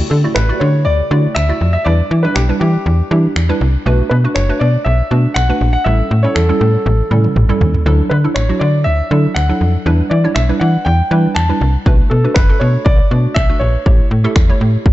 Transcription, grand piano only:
0.10 0.16 A4 medium
0.35 0.61 B4 medium
0.60 0.84 C#5 medium
0.85 1.37 D5 loud
1.35 1.72 E5 loud
1.73 1.86 E5 loud
1.85 2.25 D5 loud
2.23 2.36 B4 medium
2.35 2.40 G4 medium
2.60 3.07 G4 medium
4.10 4.15 B4 medium
4.35 4.61 C#5 medium
4.59 4.86 D5 medium
4.85 5.32 E5 loud
5.34 5.71 F#5 loud
5.73 5.86 F#5 loud
5.84 6.21 E5 medium
6.23 6.36 C#5 medium
6.35 6.58 A4 medium
6.60 7.07 A4 medium
8.10 8.15 B4 medium
8.34 8.61 C#5 medium
8.59 8.86 D5 medium
8.84 9.37 E5 medium
9.34 9.71 F#5 medium
10.10 10.36 D5 medium
10.35 10.40 E5 medium
10.60 10.84 F#5 medium
10.85 11.37 G5 medium
11.35 11.71 A5 loud
12.10 12.36 A4 medium
12.34 12.61 B4 medium
12.60 12.86 C#5 medium
12.85 13.37 D5 loud
13.35 13.61 E5 loud
13.60 14.92 C#5 medium

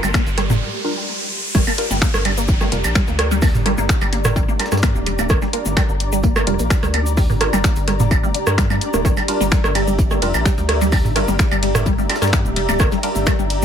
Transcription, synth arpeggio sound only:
0.03 0.07 G3 loud
0.14 0.19 A#3 medium
0.38 0.42 G3 loud
0.50 0.54 A#3 medium
1.55 1.59 G3 loud
1.67 1.71 A#3 medium
1.91 1.95 G3 loud
2.02 2.06 A#3 medium
2.25 2.30 G3 loud
2.38 2.41 A#3 medium
2.61 2.65 G3 loud
2.72 2.76 A#3 medium
2.95 3.00 G3 loud
3.08 3.12 A#3 medium
3.31 3.35 G3 loud
3.42 3.47 A#3 medium
3.66 3.70 G3 loud
3.78 3.82 A#3 medium
4.01 4.05 G3 loud
4.13 4.17 A#3 medium
4.36 4.41 G3 loud
4.48 4.52 A#3 medium
4.72 4.76 G3 loud
4.83 4.87 A#3 medium
5.06 5.11 G3 loud
5.19 5.23 A#3 medium
5.42 5.46 G3 loud
5.53 5.58 A#3 medium
5.77 5.81 G3 loud
5.89 5.93 A#3 medium
6.13 6.17 G3 loud
6.24 6.28 A#3 medium
6.47 6.51 G3 loud
6.59 6.63 A#3 medium
6.83 6.87 G3 loud
6.94 6.98 A#3 medium
7.17 7.22 G3 loud
7.30 7.34 A#3 medium
7.53 7.57 G3 loud
7.64 7.69 A#3 medium
7.88 7.92 G3 loud
8.00 8.04 A#3 medium
8.23 8.27 G3 loud
8.34 8.39 D3 medium
8.58 8.62 G3 loud
8.70 8.76 G3 medium
8.94 8.98 A#3 medium
9.05 9.09 G3 loud
9.17 9.21 G3 medium
9.41 9.45 G3 loud
9.52 9.56 G3 medium
9.75 9.80 G3 loud
9.87 9.91 G3 medium
10.11 10.15 G3 loud
10.22 10.26 G3 medium
10.46 10.50 G3 loud
10.58 10.62 G3 medium
10.81 10.85 G3 loud
10.92 10.97 G3 medium
11.16 11.20 G3 loud
11.28 11.32 G3 medium
11.52 11.56 G3 loud
11.63 11.67 G3 medium
11.86 11.91 G3 loud
11.98 12.02 G3 medium
12.22 12.26 G3 loud
12.33 12.37 G3 medium
12.56 12.61 G3 loud
12.69 12.73 G3 medium
12.92 12.96 G3 loud
13.03 13.08 G3 medium
13.27 13.31 G3 loud
13.39 13.43 G3 medium

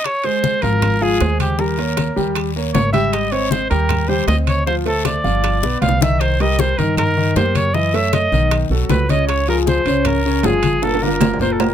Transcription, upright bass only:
0.63 1.17 G#1 medium
1.21 2.11 D#2 medium
2.17 2.71 D#2 medium
2.75 3.65 G#1 medium
3.71 4.25 D#2 medium
4.28 5.18 D2 medium
5.25 5.61 G1 medium
5.62 5.81 B1 medium
5.82 6.72 C2 medium
6.78 7.32 G2 medium
7.36 8.26 F#2 medium
8.32 8.68 B1 medium
8.70 8.88 B1 medium
8.89 9.80 C#2 medium
9.85 10.40 C#2 medium
10.43 11.34 G1 medium
11.39 11.73 F#1 medium

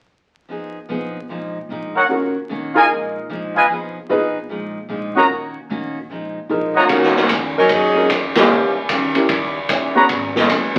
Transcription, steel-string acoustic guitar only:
0.49 0.76 F3 soft
0.49 0.77 B3 soft
0.49 0.77 D#4 soft
0.49 0.78 G#4 soft
0.89 1.17 F3 medium
0.89 1.17 B3 medium
0.89 1.17 D#4 medium
0.89 1.17 G#4 medium
1.29 1.57 A#2 soft
1.29 1.57 F3 soft
1.29 1.58 G#3 soft
1.29 1.58 D#4 soft
1.70 1.97 A#2 soft
1.70 1.98 F3 medium
1.70 1.98 G#3 medium
1.70 1.98 D#4 medium
2.10 2.37 D#3 soft
2.10 2.38 A#3 soft
2.10 2.38 C#4 soft
2.10 2.38 F#4 soft
2.49 2.77 D#3 medium
2.49 2.77 A#3 soft
2.49 2.78 C#4 medium
2.49 2.78 F#4 medium
2.90 3.17 A#2 soft
2.90 3.18 F3 soft
2.90 3.18 G#3 soft
2.90 3.18 D#4 soft
3.29 3.57 A#2 medium
3.29 3.57 F3 medium
3.29 3.58 G#3 medium
3.29 3.58 D#4 medium
3.69 3.97 F3 soft
3.69 3.98 B3 soft
3.69 3.98 D#4 soft
3.69 3.98 G#4 soft
4.09 4.37 F3 medium
4.09 4.37 B3 medium
4.09 4.38 D#4 medium
4.09 4.38 G#4 medium
4.49 4.77 A#2 soft
4.49 4.77 F3 soft
4.49 4.78 G#3 soft
4.49 4.78 D#4 medium
4.89 5.17 A#2 medium
4.89 5.17 F3 medium
4.89 5.17 G#3 medium
4.89 5.18 D#4 medium
5.29 5.57 D#3 soft
5.29 5.57 A#3 soft
5.29 5.58 C#4 soft
5.29 5.58 F#4 soft
5.70 5.97 D#3 medium
5.70 5.98 A#3 medium
5.70 5.98 C#4 medium
5.70 5.98 F#4 medium
6.10 6.37 A#2 soft
6.10 6.38 F3 soft
6.10 6.38 G#3 soft
6.10 6.38 D#4 soft
6.49 6.77 A#2 medium
6.49 6.77 F3 medium
6.49 6.78 G#3 medium
6.49 6.78 D#4 medium
6.89 7.17 D#3 soft
6.89 7.17 A#3 soft
6.89 7.18 C#4 soft
6.89 7.18 F#4 soft
7.29 7.57 D#3 medium
7.29 7.57 A#3 medium
7.29 7.57 C#4 medium
7.29 7.58 F#4 medium
7.69 7.97 D#3 soft
7.69 7.97 A#3 soft
7.69 7.98 C#4 soft
7.69 7.98 F#4 soft
8.09 8.37 D#3 medium
8.09 8.37 A#3 medium
8.09 8.37 C#4 soft
8.09 8.38 F#4 soft
8.49 8.77 D#3 soft
8.49 8.77 G3 soft
8.49 8.78 C#4 soft
8.49 8.78 E4 soft
8.90 9.18 D#3 medium
8.90 9.18 G3 medium
8.90 9.18 C#4 medium
8.90 9.18 E4 medium
9.29 9.57 D#3 soft
9.29 9.58 G3 soft
9.29 9.58 C#4 soft
9.29 9.59 E4 medium
9.70 9.97 D#3 medium
9.70 9.97 G3 medium
9.70 9.98 C#4 medium
9.70 9.98 E4 medium
10.09 10.37 G#2 soft
10.09 10.37 F#3 soft
10.09 10.38 B3 soft
10.09 10.38 C#4 medium
10.49 10.77 G#2 medium
10.49 10.77 F#3 medium
10.49 10.77 B3 medium
10.49 10.78 C#4 medium

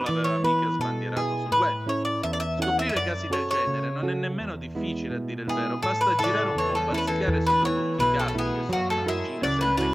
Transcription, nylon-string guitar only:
0.09 0.78 E3 medium
0.43 1.01 B3 soft
0.43 1.01 E4 soft
0.43 1.01 B4 medium
0.79 1.49 B2 medium
1.16 1.44 B3 soft
1.16 1.45 E4 soft
1.16 1.45 G#4 medium
1.51 2.21 A2 medium
1.87 2.44 C#4 soft
1.87 2.44 E4 soft
1.87 2.45 A4 soft
2.23 2.93 E2 medium
2.58 2.87 C#4 soft
2.58 2.88 E4 soft
2.58 2.88 A4 soft
2.95 3.65 F#2 medium
3.30 3.88 C#4 soft
3.30 3.88 F#4 soft
3.30 3.88 A4 soft
3.67 4.36 C#3 medium
4.02 4.31 C#4 soft
4.02 4.31 F#4 soft
4.02 4.32 A4 soft
4.40 5.09 E2 medium
4.75 5.32 G#3 soft
4.75 5.32 B3 soft
4.75 5.33 E4 soft
5.10 5.80 B2 medium
5.47 5.76 G#3 soft
5.47 5.76 B3 soft
5.47 5.76 E4 soft
5.83 6.52 A2 medium
6.19 6.76 C#3 soft
6.19 6.76 A3 soft
6.19 6.77 E4 soft
6.55 7.24 E2 medium
6.92 7.20 A3 soft
6.92 7.20 C#4 soft
6.92 7.20 E4 soft
7.27 7.96 E3 medium
7.62 8.20 A3 soft
7.62 8.20 B3 soft
7.62 8.20 E4 soft
7.99 8.68 B2 medium
8.34 8.63 A3 medium
8.34 8.63 B3 soft
8.34 8.63 E4 medium
8.69 9.39 F#3 medium
9.06 9.63 E4 soft
9.06 9.64 F#4 soft
9.06 9.64 A#4 soft
9.42 9.93 C#4 medium
9.78 9.93 E4 soft
9.78 9.93 F#4 soft
9.78 9.93 C#5 medium

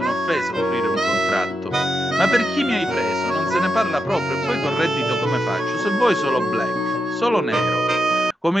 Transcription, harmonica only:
0.01 0.38 C#5 medium
0.38 0.49 B4 medium
0.53 0.63 C5 medium
0.61 0.96 C#5 medium
0.97 1.49 E5 loud
1.73 1.82 B4 medium
1.73 1.82 D#5 medium
1.73 2.08 F#5 loud
2.11 2.43 E5 loud
2.43 2.61 D#5 loud
2.60 2.73 F5 medium
2.71 2.94 F#5 medium
2.92 3.32 A#4 medium
3.30 3.48 C#5 medium
3.51 4.03 C#5 medium
4.09 4.49 A#4 medium
4.49 4.69 G#4 medium
4.68 5.27 A4 medium
5.26 5.62 B4 medium
5.61 6.37 C#5 medium
6.39 7.29 C#5 medium
7.52 7.60 A#4 medium
7.52 7.59 C5 medium
7.52 7.87 D#5 medium
7.88 7.95 A#4 medium
7.88 7.95 C5 medium
7.88 8.30 D#5 loud

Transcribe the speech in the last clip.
un'offesa offrire un contratto. Ma per chi mi hai preso? Non se ne parla proprio. E poi col reddito come faccio? Se vuoi solo black, solo nero. Come